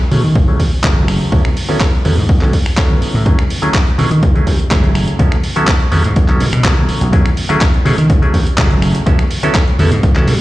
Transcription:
0.11 B2 F#3 A3 C#4 E4 G#4, open hi-hat, tambourine, high conga
0.24 D#3, tambourine
0.35 F#1, kick
0.48 F#3 A3 C#4 E4 G#4, high conga
0.59 F#2, kick, open hi-hat, tambourine
0.72 muted slap bass stroke, tambourine
0.84 F#1 F#3 A3 C#4 E4 G#4, kick, clap
0.96 high conga
1.08 finger snap, open hi-hat, tambourine
1.21 tambourine
1.32 B1 F#3 B3 C#4 E4 A4, kick, tambourine, high conga
1.45 finger snap
1.56 open hi-hat, tambourine
1.69 F#3 B3 C#4 E4 A4, tambourine, high conga
1.80 kick, clap
2.05 E2 F#3 B3 C#4 E4 A4, open hi-hat, tambourine, high conga
2.17 G#2, tambourine
2.29 B1, kick
2.41 B1 F#3 B3 C#4 E4 A4, clap, high conga
2.53 kick, open hi-hat, tambourine
2.66 finger snap, tambourine
2.77 F#3 B3 C#4 E4 A4, kick, clap
2.90 high conga
3.02 muted slap bass stroke, open hi-hat, tambourine
3.14 A2, tambourine
3.26 F#3 A3 C#4 E4 G#4, kick, closed hi-hat, tambourine, high conga
3.39 finger snap, closed hi-hat
3.50 open hi-hat, tambourine
3.62 F#3 A3 C#4 E4 G#4, closed hi-hat, tambourine, high conga
3.74 kick, clap, closed hi-hat
3.87 closed hi-hat
3.98 B2 F#3 A3 C#4 E4 G#4, open hi-hat, tambourine, high conga
4.11 D#3, closed hi-hat, tambourine
4.22 F#1, kick, closed hi-hat, tambourine
4.35 F#3 A3 C#4 E4 G#4, closed hi-hat, high conga
4.47 F#2, kick, open hi-hat, tambourine, low conga
4.59 muted slap bass stroke, closed hi-hat, tambourine
4.71 F#1 F#3 A3 C#4 E4 G#4, kick, clap, closed hi-hat, tambourine, low conga
4.84 closed hi-hat, high conga
4.95 finger snap, open hi-hat, tambourine
5.08 closed hi-hat, tambourine
5.19 B1 F#3 B3 C#4 E4 A4, kick, closed hi-hat, tambourine, high conga
5.32 finger snap, closed hi-hat
5.43 open hi-hat, tambourine
5.56 F#3 B3 C#4 E4 A4, closed hi-hat, tambourine, high conga
5.67 kick, clap, closed hi-hat
5.80 closed hi-hat
5.92 E2 F#3 B3 C#4 E4 A4, open hi-hat, tambourine, high conga
6.04 G#2, closed hi-hat, tambourine
6.16 B1, kick, closed hi-hat, tambourine
6.28 B1 F#3 B3 C#4 E4 A4, clap, closed hi-hat, high conga
6.40 B2, open hi-hat, tambourine, low conga
6.53 B2, finger snap, closed hi-hat, tambourine
6.64 F#3 B3 C#4 E4 A4, kick, clap, closed hi-hat, tambourine, low conga
6.77 closed hi-hat, high conga
6.88 muted slap bass stroke, open hi-hat, tambourine
7.01 B1, closed hi-hat, tambourine
7.13 F#2 F#3 A3 C#4 E4 G#4, kick, closed hi-hat, tambourine, high conga
7.26 finger snap, closed hi-hat
7.37 open hi-hat, tambourine
7.49 F#3 A3 C#4 E4 G#4, closed hi-hat, tambourine, high conga
7.61 kick, clap, closed hi-hat, tambourine
7.74 closed hi-hat
7.85 B2 F#3 A3 C#4 E4 G#4, open hi-hat, tambourine, high conga
7.98 D#3, closed hi-hat, tambourine
8.10 F#1, kick, closed hi-hat, tambourine
8.22 F#3 A3 C#4 E4 G#4, closed hi-hat, high conga
8.34 F#2, kick, open hi-hat, tambourine, low conga
8.47 muted slap bass stroke, closed hi-hat, tambourine
8.58 F#1 F#3 A3 C#4 E4 G#4, kick, clap, closed hi-hat, tambourine, low conga
8.70 closed hi-hat, high conga
8.82 finger snap, open hi-hat, tambourine
8.95 closed hi-hat, tambourine
9.06 B1 F#3 B3 C#4 E4 A4, kick, closed hi-hat, tambourine, high conga
9.19 finger snap, closed hi-hat
9.31 open hi-hat, tambourine
9.43 F#3 B3 C#4 E4 A4, closed hi-hat, tambourine, high conga
9.55 kick, clap, closed hi-hat
9.68 closed hi-hat
9.79 E2 F#3 B3 C#4 E4 A4, open hi-hat, tambourine, high conga
9.92 G#2, closed hi-hat, tambourine
10.03 B1, kick, closed hi-hat, tambourine
10.16 B1 F#3 B3 C#4 E4 A4, finger snap, clap, closed hi-hat, high conga
10.27 B2, open hi-hat, tambourine, low conga

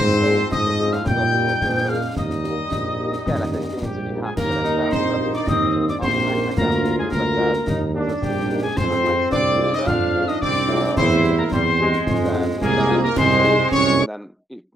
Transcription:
Already playing: G#2 F3 C4 C5 C6
0.10 snare
0.24 C4 F4 G#4, snare
0.52 G#2 D#5 D#6, concert bass drum, snare
0.79 C4 F4 G#4
0.93 F5 F6, snare
1.06 A#2 G3 D#4 G5 G6, concert bass drum, snare
1.33 A#3 D#4 G4
1.48 snare
1.61 A#2 G#3 D4, concert bass drum, snare
1.88 A#3 D4 G#4 F5 F6
2.17 D#2 G3 D#4 D#5 D#6, concert bass drum, snare
2.30 snare
2.44 A#3 D#4 G4, snare
2.72 A#1, concert bass drum, snare
2.99 A#3 D#4 G4
3.13 snare
3.26 D#2, concert bass drum, snare
3.55 A#3 D#4 G4
3.81 A#1 G3 G4 G5, concert bass drum, snare
4.09 A#3 D#4 G4
4.23 G#3 G#4 G#5
4.36 D#2 A#3 A#4 A#5, concert bass drum, snare, crash
4.51 snare
4.64 A#3 D#4 G4, snare
4.91 A#1 C4 C5 C6, concert bass drum, snare
5.20 A#3 D#4 G4
5.33 D4 D5 D6, snare
5.46 D#2 C4 D#4 D#5 D#6, concert bass drum, snare
5.75 A#3 D#4 G4
5.88 D4 D5 D6, snare
6.02 A#1 A#3 C4 C5 C6, concert bass drum, snare
6.31 A#3 D#4 G4
6.57 D2 A#3 F4 A#4 A#5, concert bass drum, snare, crash
6.71 snare
6.84 A#3 F4, snare
6.99 G#3 G#4 G#5
7.12 D2 A#3 A#4 A#5, concert bass drum, snare
7.40 A#3 F4
7.53 snare
7.67 D#2 D#4, concert bass drum, snare
7.95 A#3 D4 D#4 G4
8.08 snare
8.21 A#1 G3 G4 G5, concert bass drum, snare
8.49 A#3 D#4 G4
8.63 G#3 G#4 G#5
8.77 F2 C4 C5 C6, concert bass drum, snare, crash
8.91 snare
9.04 G#3 C4 F4, snare
9.31 C2 D4 D5 D6, concert bass drum, snare
9.59 G#3 C4 F4
9.73 D#4 D#5 D#6, snare
9.86 F2 D4 F4 F5 F6, concert bass drum, snare
10.14 G#3 C4 F4
10.28 D#4 D#5 D#6, snare
10.41 C2 C4 D4 D5 D6, concert bass drum, snare
10.69 G#3 C4 F4
10.96 E2 C4 E4 C5 C6, concert bass drum, snare, crash
11.10 snare
11.24 G3 C4 G4, snare
11.38 A#3 A#4 A#5
11.51 E2 G3 C4 C5 C6, concert bass drum, snare
11.79 G3 G#3 C4 G4
11.93 snare
12.07 F2, concert bass drum, snare
12.34 G#3 C4 F4
12.61 C2 G#3 A#3 G#4 G#5, concert bass drum, snare
12.89 G#3 C4 F4
13.03 A#3 A#4 A#5
13.16 C2 G#3 C4 C5 C6, concert bass drum, snare, crash
13.30 snare
13.44 G#3 D#4 G#4, snare
13.72 C2 C#4 C#5 C#6, concert bass drum, snare
14.00 G#3 D#4 G#4

